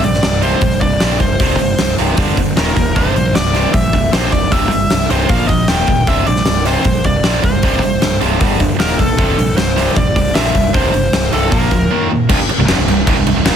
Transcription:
0.04 A#1 C2 G2 D5, open hi-hat
0.14 snare
0.23 C1 C2 G2, snare, open hi-hat
0.42 C2 G2 C3 C5, open hi-hat
0.61 A#1 C2 G2, kick, open hi-hat
0.81 C1 C2 G2 D5, kick, open hi-hat
1.00 A#1 C2 G2 C3, snare, open hi-hat
1.20 C1 C2 G2 C5, kick, open hi-hat
1.40 C1 C2 G2 C3, kick, open hi-hat
1.59 G1 C2 G2, open hi-hat
1.78 C1 C2 G2, snare, open hi-hat
1.98 C1 C2 G2 C3, open hi-hat
2.17 G1 G2 D3 G3, kick, open hi-hat
2.37 G1 G2 D3, kick, open hi-hat
2.57 D#1 D#2 A#2 D#3 A#4, snare, open hi-hat
2.76 D#1 D#2 A#2 A#4, kick, open hi-hat
2.95 C1 C2 G2 C3 C5, kick, open hi-hat
3.14 A#1 C2 G2, open hi-hat
3.33 C1 C2 G2 D5, snare, open hi-hat
3.53 C2 G2 C3, snare, open hi-hat
3.73 A#1 C2 G2 E5, kick, open hi-hat
3.92 C1 C2 G2, kick, open hi-hat
4.11 A#1 C2 G2 C3 C5, snare, open hi-hat
4.32 C1 C2 G2 D5, kick, open hi-hat
4.51 C1 C2 G2 C3 E5, kick, open hi-hat
4.71 G1 C2 G2, open hi-hat
4.90 C1 C2 G2, snare, open hi-hat
5.09 C1 C2 G2 C3 C5, open hi-hat
5.29 A#1 A#2 F3 A#3 F5, kick, open hi-hat
5.48 A#1 A#2 F3 D#5, kick, open hi-hat
5.68 D#1 D#2 A#2 D#3 G5, snare, open hi-hat
5.87 D#1 D#2 A#2, kick, open hi-hat
6.07 C1 C2 G2 C3 E5, kick, open hi-hat
6.27 A#1 C2 G2 D5, open hi-hat
6.36 snare
6.45 C1 C2 G2, snare, open hi-hat
6.65 C2 G2 C3 C5, snare, open hi-hat
6.85 A#1 C2 G2, kick, open hi-hat
7.04 C1 C2 G2 D5, kick, open hi-hat
7.23 A#1 C2 G2 C3, snare, open hi-hat
7.43 C1 C2 G2 C5, kick, open hi-hat
7.62 C1 C2 G2 C3, kick, open hi-hat
7.82 G1 C2 G2, open hi-hat
8.01 C1 C2 G2, snare, open hi-hat
8.20 C1 C2 G2 C3, open hi-hat
8.41 G1 G2 D3 G3, kick, open hi-hat
8.60 G1 G2 D3, kick, open hi-hat
8.80 D#1 D#2 A#2 D#3 A#4, snare, open hi-hat
8.99 B1 D#2 A#2 A4, kick, open hi-hat
9.18 C1 C2 G2 C3, kick, open hi-hat
9.38 A#1 C2 G2, open hi-hat
9.57 C1 C2 G2 C5, snare, open hi-hat
9.76 C2 G2 C3, snare, open hi-hat
9.96 A#1 C2 G2 D5, kick, open hi-hat
10.16 C1 C2 G2, kick, open hi-hat
10.35 A#1 C2 G2 C3 E5, snare, open hi-hat
10.55 C1 C2 G2, kick, open hi-hat
10.74 C1 C2 G2 C3 C5, kick, open hi-hat
10.94 G1 C2 G2, open hi-hat
11.13 C1 C2 G2, snare, open hi-hat
11.33 C1 C2 G2 C3 A4, open hi-hat
11.51 A#1 A#2 F3 A#3 A#4, kick, open hi-hat
11.71 D1 A#2 F3, kick, open hi-hat
11.91 D#2 A#2 D#3
12.10 D#2 A#2
12.29 C1 C2 G2, kick, crash
12.39 muted distorted electric guitar stroke, muted fingered electric bass stroke
12.48 muted distorted electric guitar stroke, muted fingered electric bass stroke, crash
12.58 C1 C2 G2
12.67 F1 F2 C3, snare, crash
12.77 C1 C2 G2
12.86 C1 C2 G2, crash
13.06 C1 C2 G2, kick, crash
13.15 C1 C2 G2
13.25 C1 C2 G2, crash
13.34 C1 C2 G2
13.43 D#1 D#2 A#2, snare, crash

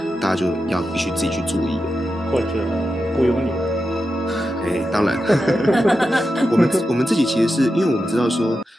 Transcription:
Already playing: E2 E3 F#3 A#3 E4 G#4 E5 E6
0.11 C#4
0.57 A#4
1.74 C#5
6.59 E2 E3 D#5 D#6
6.84 G#3
7.51 B3
8.41 G#4

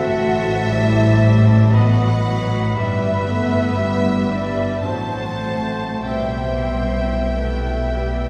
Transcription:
Already playing: A1 A2 E3 A3 F#4 C5 E5 F#5 A5
0.16 A3 C4
0.43 E4
0.68 G3 E4 A4 E5
0.96 E4
1.21 A4
1.48 E4
1.72 A2 F#3 B3 B4 D#5 F#5 B5
2.00 A3
2.25 F#3 B3
2.50 D#4
2.75 G1 G2 G3 B3 B4 E5
3.02 G3
3.27 A3 B3
3.52 E4
3.78 G3 G4 E5
4.03 E4
4.29 D4 G4 B4 D5
4.57 E4
4.82 A1 A2 C4 C5 F#5 A5
4.87 A2 F#3 A3 C5 A5
5.13 F#3
5.44 A3
5.75 F#4
6.05 B1 B2 G3 B3 C4 E5 G5
6.10 C5
6.39 B3
6.71 G3
7.03 E4
7.32 G3 A3 B3 G4 E5
7.36 B4
7.64 E4
7.94 G3 G4
8.24 E4

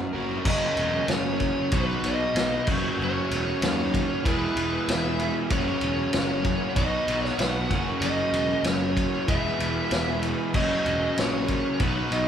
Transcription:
Already playing: F#2 C#3 F#3 A#3 C#4 F#4 G#4 A#4
0.13 F#1 F#3 B3 C4 C#4 F#4 A#4
0.19 D4 E4
0.24 F4 G4
0.29 F#3 A#3 C#4 G#4 A4 B4
0.35 C5 D5
0.41 F#1 E5 F5
0.45 F#2 C#3 F#3 A#3 C#4 F#4 A#4 C#5 D#5, kick, crash
0.61 F#3 A#3 C#4 F#4
0.77 E1, ride
0.93 F#3 A#3 C#4 F#4
1.08 F#1 F#2 C#3 F#3 A#3 C#4 F#4, snare, ride
1.12 C#5
1.40 F#3 A#3 C#4 F#4, kick, ride
1.72 B1 B2 F#3 B3 D#4 F#4 B4 D#5, kick, ride
1.88 B3 F#4
2.03 B1 D#5, ride
2.35 B1 B2 F#3 B3 D#4 F#4, snare, ride
2.67 F#1 F#2 C#3 F#3 A#3 C#4 F#4 A#4 C#5, kick, crash
2.71 F#4
2.84 F#3 A#3 C#4 F#4
2.99 F#1 F#2 C#3 F#3 A#3 C#4
3.03 F#4 C#5
3.17 F#3 A#3 C#4 F#4
3.31 E1, ride
3.47 F#3 A#3 C#4 F#4
3.62 D#2 F#2 C#3 F#3 A#3 C#4 F#4 C#5, snare, ride
3.94 F#3 A#3 C#4 F#4, kick, ride
4.25 E1 E3 G#3 B3 E4 G#4 B4, kick, ride
4.42 B3 E4 G#4
4.56 E1, ride
4.88 E1 E3 E4 G#4 E5, snare, ride
5.19 E3 B3 E4, ride
5.24 G#4
5.36 B3 G#4
5.50 F#1 F#2 C#3 F#3 A#3 C#4 F#4 A#4 C#5, kick, ride
5.67 F#3 A#3 C#4 F#4
5.81 E1, ride
5.98 F#3 A#3 C#4 F#4
6.13 F#1 F#2 C#3 F#3 A#3 C#5, snare, ride
6.17 C#4 F#4
6.44 F#3 A#3 C#4, kick, ride
6.49 F#4
6.76 B1 B2 F#3 B3 D#4 F#4 B4 D#5, kick, ride
6.80 F#4
6.93 F#4
7.08 B1, ride
7.24 C#5, snare
7.39 B1 B2 F#3 B3 D#4 F#4 F#5, snare, ride
7.56 B3 F#4
7.70 F#1 F#2 C#3 F#3 A#3 C#4 F#4 A#4, kick, ride
7.86 F#3 A#3 C#4 F#4
8.01 F#1 F#2 C#3 F#3 A#3 C#4 F#4 D#5, ride
8.32 E1, ride
8.50 F#3 A#3 C#4
8.63 F#1 F#2 C#3 F#3 A#3 C#5, snare, ride
8.68 C#4 F#4
8.96 F#3 A#3 C#4 F#4, kick, ride
9.28 E1 E3 G#3 B3 E4 G#4 B4 E5, kick, ride
9.44 B3 E4 G#4
9.60 E1, ride
9.91 E1 E3 E4 G#4, snare, ride
10.07 B3 E4 G#4
10.22 E3 B3 E4 G#4, ride
10.38 B3 E4 G#4
10.53 F#1 F#2 C#3 F#3 A#3 C#4 F#4 A#4 D#5, kick, crash
10.70 F#3 A#3 C#4 F#4
10.86 E1, ride
11.02 F#3 A#3 C#4
11.16 A#1 F#2 C#3 F#3 A#3 C#4 F#4 C#5, snare, ride
11.47 F#3 A#3 C#4 F#4, kick, ride
11.80 B1 B2 F#3 B3 D#4 F#4 B4, kick, ride
11.96 B3 D#4 F#4
12.12 B1 D#5, ride

